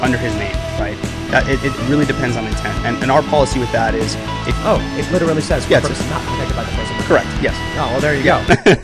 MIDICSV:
0, 0, Header, 1, 7, 480
1, 0, Start_track
1, 0, Tempo, 496278
1, 1483, Time_signature, 4, 2, 24, 8
1, 8225, End_track
2, 0, Start_track
2, 0, Title_t, "Lead electric guitar"
2, 0, Program_c, 0, 29
2, 0, Note_on_c, 0, 64, 82
2, 746, Note_off_c, 0, 64, 0
2, 1255, Note_on_c, 0, 76, 102
2, 1714, Note_off_c, 0, 76, 0
2, 1730, Note_on_c, 0, 76, 78
2, 2191, Note_off_c, 0, 76, 0
2, 2211, Note_on_c, 0, 79, 78
2, 2439, Note_off_c, 0, 79, 0
2, 2455, Note_on_c, 0, 76, 81
2, 3147, Note_off_c, 0, 76, 0
2, 3181, Note_on_c, 0, 69, 79
2, 3404, Note_off_c, 0, 69, 0
2, 3415, Note_on_c, 0, 69, 111
2, 3641, Note_off_c, 0, 69, 0
2, 4140, Note_on_c, 0, 71, 92
2, 4247, Note_off_c, 0, 71, 0
2, 4278, Note_on_c, 0, 76, 90
2, 4493, Note_off_c, 0, 76, 0
2, 4520, Note_on_c, 0, 79, 97
2, 4637, Note_off_c, 0, 79, 0
2, 4637, Note_on_c, 0, 81, 97
2, 5086, Note_off_c, 0, 81, 0
2, 6074, Note_on_c, 0, 71, 102
2, 6175, Note_off_c, 0, 71, 0
2, 6188, Note_on_c, 0, 76, 84
2, 6409, Note_off_c, 0, 76, 0
2, 6433, Note_on_c, 0, 79, 86
2, 6535, Note_off_c, 0, 79, 0
2, 6551, Note_on_c, 0, 83, 100
2, 7004, Note_off_c, 0, 83, 0
2, 7279, Note_on_c, 0, 83, 110
2, 7495, Note_off_c, 0, 83, 0
2, 7517, Note_on_c, 0, 81, 84
2, 8200, Note_off_c, 0, 81, 0
2, 8225, End_track
3, 0, Start_track
3, 0, Title_t, "Distorted electric guitar"
3, 0, Program_c, 1, 30
3, 37, Note_on_c, 1, 52, 71
3, 40, Note_on_c, 1, 55, 67
3, 50, Note_on_c, 1, 59, 75
3, 53, Note_on_c, 1, 64, 69
3, 269, Note_off_c, 1, 59, 0
3, 272, Note_off_c, 1, 64, 0
3, 276, Note_on_c, 1, 64, 67
3, 280, Note_on_c, 1, 59, 62
3, 285, Note_off_c, 1, 55, 0
3, 297, Note_on_c, 1, 55, 55
3, 499, Note_off_c, 1, 55, 0
3, 501, Note_off_c, 1, 52, 0
3, 505, Note_off_c, 1, 59, 0
3, 505, Note_on_c, 1, 52, 94
3, 511, Note_on_c, 1, 55, 87
3, 517, Note_on_c, 1, 59, 97
3, 518, Note_off_c, 1, 64, 0
3, 522, Note_on_c, 1, 64, 86
3, 987, Note_off_c, 1, 55, 0
3, 989, Note_off_c, 1, 52, 0
3, 991, Note_off_c, 1, 59, 0
3, 993, Note_on_c, 1, 52, 78
3, 999, Note_on_c, 1, 55, 82
3, 1003, Note_on_c, 1, 59, 87
3, 1009, Note_off_c, 1, 64, 0
3, 1013, Note_on_c, 1, 64, 90
3, 1225, Note_off_c, 1, 64, 0
3, 1229, Note_on_c, 1, 64, 75
3, 1231, Note_off_c, 1, 59, 0
3, 1235, Note_off_c, 1, 55, 0
3, 1242, Note_on_c, 1, 59, 65
3, 1247, Note_on_c, 1, 55, 54
3, 1468, Note_off_c, 1, 59, 0
3, 1469, Note_on_c, 1, 45, 101
3, 1470, Note_off_c, 1, 52, 0
3, 1470, Note_off_c, 1, 55, 0
3, 1474, Note_on_c, 1, 52, 105
3, 1477, Note_on_c, 1, 57, 99
3, 1480, Note_off_c, 1, 64, 0
3, 1480, Note_on_c, 1, 61, 118
3, 1484, Note_on_c, 1, 64, 110
3, 1701, Note_off_c, 1, 64, 0
3, 1705, Note_on_c, 1, 64, 73
3, 1713, Note_off_c, 1, 61, 0
3, 1717, Note_on_c, 1, 61, 64
3, 1719, Note_off_c, 1, 57, 0
3, 1723, Note_on_c, 1, 57, 63
3, 1944, Note_off_c, 1, 52, 0
3, 1948, Note_on_c, 1, 52, 64
3, 1953, Note_off_c, 1, 57, 0
3, 1957, Note_off_c, 1, 61, 0
3, 1957, Note_on_c, 1, 57, 62
3, 1961, Note_on_c, 1, 61, 75
3, 1964, Note_off_c, 1, 64, 0
3, 1967, Note_on_c, 1, 64, 73
3, 2188, Note_off_c, 1, 64, 0
3, 2192, Note_on_c, 1, 64, 66
3, 2197, Note_off_c, 1, 61, 0
3, 2200, Note_on_c, 1, 61, 65
3, 2204, Note_off_c, 1, 57, 0
3, 2208, Note_on_c, 1, 57, 50
3, 2421, Note_off_c, 1, 45, 0
3, 2425, Note_off_c, 1, 57, 0
3, 2425, Note_on_c, 1, 45, 80
3, 2428, Note_off_c, 1, 52, 0
3, 2430, Note_off_c, 1, 61, 0
3, 2431, Note_on_c, 1, 52, 86
3, 2437, Note_on_c, 1, 57, 91
3, 2442, Note_off_c, 1, 64, 0
3, 2442, Note_on_c, 1, 61, 84
3, 2446, Note_on_c, 1, 64, 89
3, 2904, Note_off_c, 1, 52, 0
3, 2906, Note_off_c, 1, 57, 0
3, 2907, Note_on_c, 1, 52, 88
3, 2909, Note_off_c, 1, 61, 0
3, 2918, Note_on_c, 1, 57, 79
3, 2920, Note_on_c, 1, 61, 88
3, 2929, Note_off_c, 1, 64, 0
3, 2933, Note_on_c, 1, 64, 91
3, 3137, Note_off_c, 1, 64, 0
3, 3140, Note_off_c, 1, 61, 0
3, 3141, Note_on_c, 1, 64, 71
3, 3152, Note_off_c, 1, 57, 0
3, 3152, Note_on_c, 1, 61, 70
3, 3153, Note_off_c, 1, 45, 0
3, 3164, Note_on_c, 1, 57, 62
3, 3388, Note_off_c, 1, 61, 0
3, 3388, Note_on_c, 1, 45, 91
3, 3389, Note_off_c, 1, 52, 0
3, 3389, Note_off_c, 1, 57, 0
3, 3393, Note_on_c, 1, 52, 101
3, 3400, Note_on_c, 1, 57, 108
3, 3400, Note_on_c, 1, 61, 109
3, 3401, Note_off_c, 1, 64, 0
3, 3405, Note_on_c, 1, 64, 108
3, 3619, Note_off_c, 1, 64, 0
3, 3620, Note_off_c, 1, 61, 0
3, 3622, Note_on_c, 1, 64, 63
3, 3632, Note_off_c, 1, 57, 0
3, 3632, Note_on_c, 1, 61, 54
3, 3643, Note_on_c, 1, 57, 57
3, 3857, Note_off_c, 1, 57, 0
3, 3862, Note_off_c, 1, 52, 0
3, 3866, Note_on_c, 1, 52, 60
3, 3867, Note_off_c, 1, 61, 0
3, 3868, Note_on_c, 1, 57, 66
3, 3874, Note_off_c, 1, 45, 0
3, 3878, Note_on_c, 1, 61, 64
3, 3880, Note_off_c, 1, 64, 0
3, 3884, Note_on_c, 1, 64, 78
3, 4103, Note_off_c, 1, 64, 0
3, 4107, Note_on_c, 1, 64, 65
3, 4110, Note_off_c, 1, 61, 0
3, 4116, Note_off_c, 1, 57, 0
3, 4122, Note_on_c, 1, 61, 59
3, 4128, Note_on_c, 1, 57, 57
3, 4351, Note_off_c, 1, 52, 0
3, 4352, Note_off_c, 1, 57, 0
3, 4352, Note_off_c, 1, 61, 0
3, 4353, Note_on_c, 1, 45, 80
3, 4355, Note_on_c, 1, 52, 79
3, 4363, Note_on_c, 1, 57, 85
3, 4364, Note_on_c, 1, 61, 91
3, 4369, Note_off_c, 1, 64, 0
3, 4372, Note_on_c, 1, 64, 101
3, 4838, Note_off_c, 1, 57, 0
3, 4839, Note_off_c, 1, 52, 0
3, 4843, Note_on_c, 1, 52, 73
3, 4845, Note_off_c, 1, 61, 0
3, 4850, Note_on_c, 1, 57, 70
3, 4854, Note_off_c, 1, 64, 0
3, 4857, Note_on_c, 1, 61, 82
3, 4858, Note_on_c, 1, 64, 81
3, 5077, Note_off_c, 1, 45, 0
3, 5078, Note_off_c, 1, 64, 0
3, 5082, Note_on_c, 1, 64, 73
3, 5084, Note_off_c, 1, 61, 0
3, 5090, Note_off_c, 1, 57, 0
3, 5096, Note_on_c, 1, 61, 65
3, 5102, Note_on_c, 1, 57, 59
3, 5312, Note_off_c, 1, 52, 0
3, 5315, Note_off_c, 1, 61, 0
3, 5316, Note_on_c, 1, 52, 97
3, 5318, Note_off_c, 1, 57, 0
3, 5326, Note_on_c, 1, 55, 107
3, 5332, Note_off_c, 1, 64, 0
3, 5334, Note_on_c, 1, 59, 96
3, 5336, Note_on_c, 1, 64, 116
3, 5556, Note_off_c, 1, 64, 0
3, 5560, Note_on_c, 1, 64, 70
3, 5567, Note_off_c, 1, 59, 0
3, 5571, Note_on_c, 1, 59, 57
3, 5576, Note_off_c, 1, 55, 0
3, 5580, Note_on_c, 1, 55, 55
3, 5797, Note_off_c, 1, 52, 0
3, 5800, Note_off_c, 1, 55, 0
3, 5801, Note_on_c, 1, 52, 68
3, 5804, Note_on_c, 1, 55, 68
3, 5808, Note_off_c, 1, 59, 0
3, 5812, Note_on_c, 1, 59, 75
3, 5814, Note_off_c, 1, 64, 0
3, 5818, Note_on_c, 1, 64, 81
3, 6034, Note_off_c, 1, 64, 0
3, 6037, Note_on_c, 1, 64, 68
3, 6040, Note_off_c, 1, 59, 0
3, 6044, Note_on_c, 1, 59, 62
3, 6052, Note_off_c, 1, 55, 0
3, 6056, Note_on_c, 1, 55, 51
3, 6279, Note_off_c, 1, 52, 0
3, 6280, Note_off_c, 1, 55, 0
3, 6282, Note_off_c, 1, 59, 0
3, 6283, Note_on_c, 1, 52, 88
3, 6292, Note_on_c, 1, 55, 84
3, 6294, Note_on_c, 1, 59, 83
3, 6296, Note_off_c, 1, 64, 0
3, 6300, Note_on_c, 1, 64, 98
3, 6751, Note_off_c, 1, 52, 0
3, 6753, Note_off_c, 1, 55, 0
3, 6755, Note_on_c, 1, 52, 80
3, 6760, Note_off_c, 1, 59, 0
3, 6765, Note_on_c, 1, 55, 83
3, 6772, Note_on_c, 1, 59, 88
3, 6775, Note_off_c, 1, 64, 0
3, 6778, Note_on_c, 1, 64, 83
3, 7001, Note_off_c, 1, 59, 0
3, 7001, Note_off_c, 1, 64, 0
3, 7005, Note_on_c, 1, 64, 75
3, 7010, Note_off_c, 1, 55, 0
3, 7013, Note_on_c, 1, 59, 62
3, 7022, Note_on_c, 1, 55, 58
3, 7239, Note_off_c, 1, 55, 0
3, 7241, Note_off_c, 1, 52, 0
3, 7245, Note_on_c, 1, 52, 92
3, 7248, Note_off_c, 1, 59, 0
3, 7250, Note_on_c, 1, 55, 101
3, 7259, Note_off_c, 1, 64, 0
3, 7259, Note_on_c, 1, 59, 104
3, 7263, Note_on_c, 1, 64, 123
3, 7479, Note_off_c, 1, 64, 0
3, 7480, Note_off_c, 1, 59, 0
3, 7483, Note_on_c, 1, 64, 69
3, 7486, Note_off_c, 1, 55, 0
3, 7492, Note_on_c, 1, 59, 62
3, 7497, Note_on_c, 1, 55, 56
3, 7723, Note_off_c, 1, 55, 0
3, 7726, Note_off_c, 1, 52, 0
3, 7730, Note_off_c, 1, 59, 0
3, 7730, Note_on_c, 1, 52, 64
3, 7734, Note_on_c, 1, 55, 67
3, 7741, Note_on_c, 1, 59, 64
3, 7745, Note_off_c, 1, 64, 0
3, 7749, Note_on_c, 1, 64, 70
3, 7961, Note_off_c, 1, 64, 0
3, 7963, Note_off_c, 1, 59, 0
3, 7965, Note_on_c, 1, 64, 67
3, 7970, Note_off_c, 1, 55, 0
3, 7975, Note_on_c, 1, 59, 60
3, 7982, Note_on_c, 1, 55, 51
3, 8194, Note_off_c, 1, 55, 0
3, 8196, Note_off_c, 1, 52, 0
3, 8208, Note_off_c, 1, 59, 0
3, 8219, Note_off_c, 1, 64, 0
3, 8225, End_track
4, 0, Start_track
4, 0, Title_t, "Clean electric guitar"
4, 0, Program_c, 2, 27
4, 756, Note_on_c, 2, 64, 108
4, 760, Note_on_c, 2, 59, 91
4, 764, Note_on_c, 2, 55, 82
4, 765, Note_on_c, 2, 52, 71
4, 987, Note_off_c, 2, 52, 0
4, 990, Note_off_c, 2, 55, 0
4, 995, Note_off_c, 2, 59, 0
4, 996, Note_off_c, 2, 64, 0
4, 1728, Note_on_c, 2, 52, 75
4, 1948, Note_off_c, 2, 52, 0
4, 2681, Note_on_c, 2, 64, 104
4, 2687, Note_on_c, 2, 61, 88
4, 2691, Note_on_c, 2, 57, 83
4, 2693, Note_on_c, 2, 52, 79
4, 2905, Note_off_c, 2, 52, 0
4, 2911, Note_off_c, 2, 57, 0
4, 2916, Note_off_c, 2, 61, 0
4, 2916, Note_off_c, 2, 64, 0
4, 3649, Note_on_c, 2, 52, 73
4, 3864, Note_off_c, 2, 52, 0
4, 4598, Note_on_c, 2, 64, 90
4, 4602, Note_on_c, 2, 61, 93
4, 4605, Note_on_c, 2, 57, 76
4, 4609, Note_on_c, 2, 52, 84
4, 4832, Note_off_c, 2, 52, 0
4, 4835, Note_off_c, 2, 57, 0
4, 4837, Note_off_c, 2, 61, 0
4, 4840, Note_off_c, 2, 64, 0
4, 8225, End_track
5, 0, Start_track
5, 0, Title_t, "Distorted electric guitar"
5, 0, Program_c, 3, 30
5, 6062, Note_on_c, 3, 52, 72
5, 6269, Note_off_c, 3, 52, 0
5, 6512, Note_on_c, 3, 64, 73
5, 6533, Note_on_c, 3, 59, 70
5, 6546, Note_on_c, 3, 55, 51
5, 6758, Note_off_c, 3, 55, 0
5, 6767, Note_off_c, 3, 59, 0
5, 6787, Note_off_c, 3, 64, 0
5, 7981, Note_on_c, 3, 52, 78
5, 8180, Note_off_c, 3, 52, 0
5, 8184, Note_on_c, 3, 52, 79
5, 8225, Note_off_c, 3, 52, 0
5, 8225, End_track
6, 0, Start_track
6, 0, Title_t, "Picked electric bass"
6, 0, Program_c, 4, 34
6, 42, Note_on_c, 4, 28, 87
6, 213, Note_off_c, 4, 28, 0
6, 280, Note_on_c, 4, 28, 84
6, 452, Note_off_c, 4, 28, 0
6, 525, Note_on_c, 4, 28, 94
6, 864, Note_off_c, 4, 28, 0
6, 1000, Note_on_c, 4, 28, 84
6, 1171, Note_off_c, 4, 28, 0
6, 1241, Note_on_c, 4, 38, 80
6, 1412, Note_off_c, 4, 38, 0
6, 1477, Note_on_c, 4, 33, 89
6, 1649, Note_off_c, 4, 33, 0
6, 1722, Note_on_c, 4, 33, 88
6, 1892, Note_off_c, 4, 33, 0
6, 1963, Note_on_c, 4, 33, 85
6, 2132, Note_off_c, 4, 33, 0
6, 2202, Note_on_c, 4, 33, 82
6, 2372, Note_off_c, 4, 33, 0
6, 2439, Note_on_c, 4, 33, 91
6, 2780, Note_off_c, 4, 33, 0
6, 2916, Note_on_c, 4, 33, 88
6, 3088, Note_off_c, 4, 33, 0
6, 3156, Note_on_c, 4, 43, 77
6, 3328, Note_off_c, 4, 43, 0
6, 3401, Note_on_c, 4, 33, 92
6, 3571, Note_off_c, 4, 33, 0
6, 3639, Note_on_c, 4, 33, 80
6, 3810, Note_off_c, 4, 33, 0
6, 3872, Note_on_c, 4, 33, 91
6, 4046, Note_off_c, 4, 33, 0
6, 4117, Note_on_c, 4, 33, 91
6, 4289, Note_off_c, 4, 33, 0
6, 4360, Note_on_c, 4, 33, 97
6, 4701, Note_off_c, 4, 33, 0
6, 4839, Note_on_c, 4, 33, 84
6, 5010, Note_off_c, 4, 33, 0
6, 5075, Note_on_c, 4, 43, 93
6, 5248, Note_off_c, 4, 43, 0
6, 5325, Note_on_c, 4, 28, 94
6, 5495, Note_off_c, 4, 28, 0
6, 5572, Note_on_c, 4, 28, 94
6, 5739, Note_off_c, 4, 28, 0
6, 5809, Note_on_c, 4, 28, 94
6, 5977, Note_off_c, 4, 28, 0
6, 6043, Note_on_c, 4, 28, 83
6, 6213, Note_off_c, 4, 28, 0
6, 6282, Note_on_c, 4, 28, 86
6, 6623, Note_off_c, 4, 28, 0
6, 6767, Note_on_c, 4, 28, 92
6, 6936, Note_off_c, 4, 28, 0
6, 7006, Note_on_c, 4, 38, 90
6, 7176, Note_off_c, 4, 38, 0
6, 7241, Note_on_c, 4, 28, 88
6, 7412, Note_off_c, 4, 28, 0
6, 7482, Note_on_c, 4, 28, 96
6, 7653, Note_off_c, 4, 28, 0
6, 7716, Note_on_c, 4, 28, 86
6, 7889, Note_off_c, 4, 28, 0
6, 7964, Note_on_c, 4, 28, 87
6, 8134, Note_off_c, 4, 28, 0
6, 8225, End_track
7, 0, Start_track
7, 0, Title_t, "Drums"
7, 44, Note_on_c, 9, 46, 50
7, 49, Note_on_c, 9, 38, 100
7, 141, Note_off_c, 9, 46, 0
7, 146, Note_off_c, 9, 38, 0
7, 296, Note_on_c, 9, 38, 31
7, 393, Note_off_c, 9, 38, 0
7, 524, Note_on_c, 9, 36, 97
7, 527, Note_on_c, 9, 46, 56
7, 621, Note_off_c, 9, 36, 0
7, 624, Note_off_c, 9, 46, 0
7, 763, Note_on_c, 9, 36, 82
7, 860, Note_off_c, 9, 36, 0
7, 998, Note_on_c, 9, 46, 56
7, 1003, Note_on_c, 9, 38, 98
7, 1095, Note_off_c, 9, 46, 0
7, 1100, Note_off_c, 9, 38, 0
7, 1360, Note_on_c, 9, 36, 85
7, 1457, Note_off_c, 9, 36, 0
7, 1475, Note_on_c, 9, 46, 60
7, 1480, Note_on_c, 9, 36, 96
7, 1572, Note_off_c, 9, 46, 0
7, 1577, Note_off_c, 9, 36, 0
7, 1954, Note_on_c, 9, 46, 51
7, 1959, Note_on_c, 9, 38, 110
7, 2051, Note_off_c, 9, 46, 0
7, 2056, Note_off_c, 9, 38, 0
7, 2202, Note_on_c, 9, 38, 35
7, 2299, Note_off_c, 9, 38, 0
7, 2436, Note_on_c, 9, 46, 62
7, 2441, Note_on_c, 9, 36, 106
7, 2532, Note_off_c, 9, 46, 0
7, 2538, Note_off_c, 9, 36, 0
7, 2681, Note_on_c, 9, 36, 91
7, 2778, Note_off_c, 9, 36, 0
7, 2912, Note_on_c, 9, 46, 50
7, 2917, Note_on_c, 9, 38, 109
7, 3009, Note_off_c, 9, 46, 0
7, 3014, Note_off_c, 9, 38, 0
7, 3281, Note_on_c, 9, 36, 75
7, 3378, Note_off_c, 9, 36, 0
7, 3393, Note_on_c, 9, 46, 55
7, 3401, Note_on_c, 9, 36, 97
7, 3489, Note_off_c, 9, 46, 0
7, 3497, Note_off_c, 9, 36, 0
7, 3761, Note_on_c, 9, 36, 79
7, 3858, Note_off_c, 9, 36, 0
7, 3877, Note_on_c, 9, 46, 54
7, 3882, Note_on_c, 9, 38, 101
7, 3974, Note_off_c, 9, 46, 0
7, 3979, Note_off_c, 9, 38, 0
7, 4359, Note_on_c, 9, 46, 55
7, 4363, Note_on_c, 9, 36, 111
7, 4456, Note_off_c, 9, 46, 0
7, 4459, Note_off_c, 9, 36, 0
7, 4604, Note_on_c, 9, 36, 84
7, 4701, Note_off_c, 9, 36, 0
7, 4843, Note_on_c, 9, 38, 53
7, 4940, Note_off_c, 9, 38, 0
7, 4967, Note_on_c, 9, 38, 56
7, 5064, Note_off_c, 9, 38, 0
7, 5086, Note_on_c, 9, 38, 83
7, 5182, Note_off_c, 9, 38, 0
7, 5211, Note_on_c, 9, 38, 78
7, 5308, Note_off_c, 9, 38, 0
7, 5325, Note_on_c, 9, 36, 108
7, 5327, Note_on_c, 9, 46, 66
7, 5422, Note_off_c, 9, 36, 0
7, 5424, Note_off_c, 9, 46, 0
7, 5801, Note_on_c, 9, 46, 64
7, 5806, Note_on_c, 9, 38, 104
7, 5898, Note_off_c, 9, 46, 0
7, 5902, Note_off_c, 9, 38, 0
7, 6282, Note_on_c, 9, 46, 53
7, 6284, Note_on_c, 9, 36, 114
7, 6378, Note_off_c, 9, 46, 0
7, 6380, Note_off_c, 9, 36, 0
7, 6523, Note_on_c, 9, 36, 82
7, 6620, Note_off_c, 9, 36, 0
7, 6761, Note_on_c, 9, 46, 53
7, 6766, Note_on_c, 9, 38, 105
7, 6858, Note_off_c, 9, 46, 0
7, 6862, Note_off_c, 9, 38, 0
7, 7122, Note_on_c, 9, 36, 77
7, 7219, Note_off_c, 9, 36, 0
7, 7239, Note_on_c, 9, 46, 57
7, 7243, Note_on_c, 9, 36, 104
7, 7336, Note_off_c, 9, 46, 0
7, 7339, Note_off_c, 9, 36, 0
7, 7726, Note_on_c, 9, 46, 54
7, 7731, Note_on_c, 9, 38, 96
7, 7823, Note_off_c, 9, 46, 0
7, 7827, Note_off_c, 9, 38, 0
7, 8225, End_track
0, 0, End_of_file